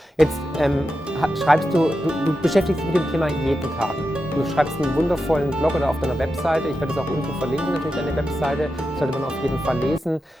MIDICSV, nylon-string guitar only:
0, 0, Header, 1, 3, 480
1, 0, Start_track
1, 0, Key_signature, -1, "minor"
1, 0, Tempo, 343446
1, 282, Time_signature, 4, 2, 24, 8
1, 13948, End_track
2, 0, Start_track
2, 0, Title_t, "Nylon-string guitar"
2, 0, Program_c, 0, 24
2, 266, Note_on_c, 0, 50, 74
2, 277, Note_on_c, 0, 57, 70
2, 282, Note_on_c, 0, 60, 79
2, 287, Note_on_c, 0, 65, 89
2, 979, Note_off_c, 0, 65, 0
2, 985, Note_off_c, 0, 50, 0
2, 987, Note_off_c, 0, 60, 0
2, 990, Note_off_c, 0, 57, 0
2, 996, Note_on_c, 0, 65, 64
2, 1004, Note_on_c, 0, 60, 54
2, 1016, Note_on_c, 0, 57, 55
2, 1229, Note_off_c, 0, 65, 0
2, 1232, Note_off_c, 0, 57, 0
2, 1232, Note_off_c, 0, 60, 0
2, 1474, Note_on_c, 0, 64, 62
2, 1485, Note_on_c, 0, 62, 60
2, 1493, Note_on_c, 0, 55, 51
2, 1701, Note_off_c, 0, 55, 0
2, 1708, Note_off_c, 0, 62, 0
2, 1708, Note_off_c, 0, 64, 0
2, 1714, Note_on_c, 0, 50, 42
2, 1718, Note_on_c, 0, 55, 46
2, 1725, Note_on_c, 0, 62, 43
2, 1731, Note_on_c, 0, 64, 51
2, 2182, Note_off_c, 0, 50, 0
2, 2182, Note_off_c, 0, 55, 0
2, 2188, Note_on_c, 0, 52, 74
2, 2192, Note_off_c, 0, 64, 0
2, 2194, Note_off_c, 0, 62, 0
2, 2199, Note_on_c, 0, 55, 62
2, 2202, Note_on_c, 0, 61, 79
2, 2209, Note_on_c, 0, 64, 78
2, 2905, Note_off_c, 0, 52, 0
2, 2905, Note_off_c, 0, 64, 0
2, 2911, Note_off_c, 0, 55, 0
2, 2912, Note_off_c, 0, 61, 0
2, 2922, Note_on_c, 0, 64, 63
2, 2936, Note_on_c, 0, 61, 65
2, 2944, Note_on_c, 0, 55, 57
2, 3152, Note_off_c, 0, 64, 0
2, 3159, Note_off_c, 0, 61, 0
2, 3163, Note_off_c, 0, 55, 0
2, 3404, Note_on_c, 0, 67, 60
2, 3414, Note_on_c, 0, 62, 60
2, 3416, Note_on_c, 0, 58, 58
2, 3422, Note_on_c, 0, 53, 54
2, 3618, Note_off_c, 0, 53, 0
2, 3626, Note_off_c, 0, 58, 0
2, 3633, Note_off_c, 0, 67, 0
2, 3635, Note_on_c, 0, 53, 42
2, 3638, Note_off_c, 0, 62, 0
2, 3643, Note_on_c, 0, 58, 44
2, 3654, Note_on_c, 0, 62, 47
2, 3658, Note_on_c, 0, 67, 48
2, 4108, Note_off_c, 0, 53, 0
2, 4112, Note_off_c, 0, 58, 0
2, 4116, Note_on_c, 0, 50, 72
2, 4118, Note_off_c, 0, 62, 0
2, 4120, Note_off_c, 0, 67, 0
2, 4124, Note_on_c, 0, 57, 75
2, 4127, Note_on_c, 0, 60, 75
2, 4138, Note_on_c, 0, 65, 78
2, 4817, Note_off_c, 0, 65, 0
2, 4824, Note_off_c, 0, 60, 0
2, 4829, Note_off_c, 0, 50, 0
2, 4832, Note_off_c, 0, 57, 0
2, 4834, Note_on_c, 0, 65, 68
2, 4841, Note_on_c, 0, 60, 60
2, 4853, Note_on_c, 0, 57, 61
2, 5068, Note_off_c, 0, 65, 0
2, 5070, Note_off_c, 0, 57, 0
2, 5071, Note_off_c, 0, 60, 0
2, 5305, Note_on_c, 0, 64, 71
2, 5313, Note_on_c, 0, 62, 55
2, 5320, Note_on_c, 0, 55, 53
2, 5540, Note_off_c, 0, 55, 0
2, 5543, Note_off_c, 0, 64, 0
2, 5544, Note_off_c, 0, 62, 0
2, 5547, Note_on_c, 0, 50, 43
2, 5556, Note_on_c, 0, 55, 50
2, 5560, Note_on_c, 0, 62, 43
2, 5567, Note_on_c, 0, 64, 58
2, 6013, Note_off_c, 0, 50, 0
2, 6014, Note_off_c, 0, 55, 0
2, 6018, Note_on_c, 0, 52, 78
2, 6024, Note_off_c, 0, 64, 0
2, 6028, Note_off_c, 0, 62, 0
2, 6031, Note_on_c, 0, 55, 76
2, 6034, Note_on_c, 0, 61, 75
2, 6041, Note_on_c, 0, 64, 74
2, 6735, Note_off_c, 0, 64, 0
2, 6739, Note_off_c, 0, 52, 0
2, 6743, Note_off_c, 0, 61, 0
2, 6746, Note_off_c, 0, 55, 0
2, 6752, Note_on_c, 0, 64, 59
2, 6759, Note_on_c, 0, 61, 58
2, 6768, Note_on_c, 0, 55, 54
2, 6986, Note_off_c, 0, 64, 0
2, 6990, Note_off_c, 0, 61, 0
2, 6992, Note_off_c, 0, 55, 0
2, 7220, Note_on_c, 0, 67, 59
2, 7232, Note_on_c, 0, 62, 58
2, 7234, Note_on_c, 0, 58, 61
2, 7243, Note_on_c, 0, 53, 45
2, 7448, Note_off_c, 0, 53, 0
2, 7454, Note_off_c, 0, 58, 0
2, 7460, Note_off_c, 0, 62, 0
2, 7460, Note_off_c, 0, 67, 0
2, 7465, Note_on_c, 0, 53, 41
2, 7471, Note_on_c, 0, 58, 48
2, 7477, Note_on_c, 0, 62, 46
2, 7480, Note_on_c, 0, 67, 48
2, 7934, Note_off_c, 0, 53, 0
2, 7939, Note_on_c, 0, 50, 74
2, 7942, Note_off_c, 0, 58, 0
2, 7945, Note_off_c, 0, 62, 0
2, 7948, Note_on_c, 0, 57, 72
2, 7950, Note_off_c, 0, 67, 0
2, 7951, Note_on_c, 0, 60, 79
2, 7957, Note_on_c, 0, 65, 77
2, 8659, Note_off_c, 0, 65, 0
2, 8660, Note_off_c, 0, 50, 0
2, 8664, Note_off_c, 0, 57, 0
2, 8666, Note_off_c, 0, 60, 0
2, 8676, Note_on_c, 0, 65, 58
2, 8685, Note_on_c, 0, 60, 59
2, 8696, Note_on_c, 0, 57, 55
2, 8907, Note_off_c, 0, 57, 0
2, 8908, Note_off_c, 0, 65, 0
2, 8913, Note_off_c, 0, 60, 0
2, 9155, Note_on_c, 0, 64, 65
2, 9168, Note_on_c, 0, 62, 62
2, 9176, Note_on_c, 0, 55, 53
2, 9387, Note_off_c, 0, 55, 0
2, 9388, Note_off_c, 0, 64, 0
2, 9394, Note_off_c, 0, 62, 0
2, 9395, Note_on_c, 0, 50, 44
2, 9403, Note_on_c, 0, 55, 47
2, 9411, Note_on_c, 0, 62, 41
2, 9415, Note_on_c, 0, 64, 43
2, 9859, Note_off_c, 0, 55, 0
2, 9864, Note_off_c, 0, 50, 0
2, 9869, Note_on_c, 0, 52, 76
2, 9871, Note_off_c, 0, 64, 0
2, 9876, Note_off_c, 0, 62, 0
2, 9876, Note_on_c, 0, 55, 69
2, 9882, Note_on_c, 0, 61, 67
2, 9888, Note_on_c, 0, 64, 79
2, 10577, Note_off_c, 0, 64, 0
2, 10585, Note_off_c, 0, 52, 0
2, 10588, Note_off_c, 0, 55, 0
2, 10589, Note_off_c, 0, 61, 0
2, 10593, Note_on_c, 0, 64, 59
2, 10605, Note_on_c, 0, 61, 66
2, 10612, Note_on_c, 0, 55, 55
2, 10827, Note_off_c, 0, 64, 0
2, 10833, Note_off_c, 0, 61, 0
2, 10834, Note_off_c, 0, 55, 0
2, 11077, Note_on_c, 0, 67, 66
2, 11086, Note_on_c, 0, 62, 62
2, 11094, Note_on_c, 0, 58, 58
2, 11097, Note_on_c, 0, 53, 50
2, 11297, Note_off_c, 0, 53, 0
2, 11302, Note_off_c, 0, 58, 0
2, 11306, Note_off_c, 0, 62, 0
2, 11309, Note_off_c, 0, 67, 0
2, 11314, Note_on_c, 0, 53, 42
2, 11319, Note_on_c, 0, 58, 49
2, 11322, Note_on_c, 0, 62, 46
2, 11334, Note_on_c, 0, 67, 56
2, 11785, Note_off_c, 0, 53, 0
2, 11790, Note_off_c, 0, 58, 0
2, 11791, Note_on_c, 0, 50, 82
2, 11792, Note_off_c, 0, 62, 0
2, 11797, Note_off_c, 0, 67, 0
2, 11798, Note_on_c, 0, 57, 75
2, 11805, Note_on_c, 0, 60, 75
2, 11809, Note_on_c, 0, 65, 75
2, 12500, Note_off_c, 0, 65, 0
2, 12506, Note_off_c, 0, 50, 0
2, 12509, Note_off_c, 0, 57, 0
2, 12509, Note_off_c, 0, 60, 0
2, 12516, Note_on_c, 0, 65, 75
2, 12525, Note_on_c, 0, 60, 61
2, 12534, Note_on_c, 0, 57, 51
2, 12749, Note_off_c, 0, 65, 0
2, 12753, Note_off_c, 0, 60, 0
2, 12758, Note_off_c, 0, 57, 0
2, 13004, Note_on_c, 0, 64, 59
2, 13009, Note_on_c, 0, 62, 53
2, 13023, Note_on_c, 0, 55, 53
2, 13215, Note_off_c, 0, 55, 0
2, 13225, Note_off_c, 0, 62, 0
2, 13225, Note_on_c, 0, 50, 46
2, 13232, Note_on_c, 0, 55, 52
2, 13233, Note_off_c, 0, 64, 0
2, 13242, Note_on_c, 0, 62, 43
2, 13247, Note_on_c, 0, 64, 53
2, 13697, Note_off_c, 0, 55, 0
2, 13700, Note_off_c, 0, 50, 0
2, 13706, Note_on_c, 0, 52, 76
2, 13710, Note_off_c, 0, 64, 0
2, 13712, Note_off_c, 0, 62, 0
2, 13714, Note_on_c, 0, 55, 68
2, 13722, Note_on_c, 0, 61, 78
2, 13727, Note_on_c, 0, 64, 78
2, 13948, Note_off_c, 0, 52, 0
2, 13948, Note_off_c, 0, 55, 0
2, 13948, Note_off_c, 0, 61, 0
2, 13948, Note_off_c, 0, 64, 0
2, 13948, End_track
3, 0, Start_track
3, 0, Title_t, "Muted nylon-string guitar strokes"
3, 1233, Note_on_c, 9, 29, 50
3, 1372, Note_off_c, 9, 29, 0
3, 3164, Note_on_c, 9, 29, 50
3, 3304, Note_off_c, 9, 29, 0
3, 5073, Note_on_c, 9, 29, 54
3, 5212, Note_off_c, 9, 29, 0
3, 6993, Note_on_c, 9, 29, 47
3, 7133, Note_off_c, 9, 29, 0
3, 8910, Note_on_c, 9, 29, 47
3, 9049, Note_off_c, 9, 29, 0
3, 10837, Note_on_c, 9, 29, 54
3, 10977, Note_off_c, 9, 29, 0
3, 12764, Note_on_c, 9, 29, 48
3, 12904, Note_off_c, 9, 29, 0
3, 13948, End_track
0, 0, End_of_file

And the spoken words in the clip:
Jetzt ähm, schreibst du, du, du beschäftigst dich mit dem Thema jeden Tag. Du schreibst einen wundervollen Blog oder auf deiner Webseite. Ich werde es auch unten verlinken, natürlich deine Webseite. Sollte man auf jeden Fall lesen.